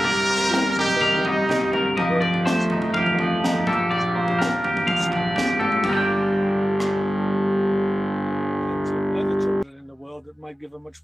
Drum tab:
CC |----------------|----------------|----------------|x---------------|
SD |----o-------o---|----o-------o---|----o-------o---|--------r-------|
T1 |----------------|----------------|--------------o-|----------------|
T2 |------oo-oo-----|------oo-oo-----|------oo-oo-----|----------------|
FT |o--o--ooooo--oo-|o-oo--oooo---oo-|o--o--ooooo--o-o|----------------|
BD |o-------o-o-o---|o-------o-o---o-|--------o-o-o---|o---------------|

CC |----------------|
SD |----------------|
T1 |----------------|
T2 |----------------|
FT |----------------|
BD |----------------|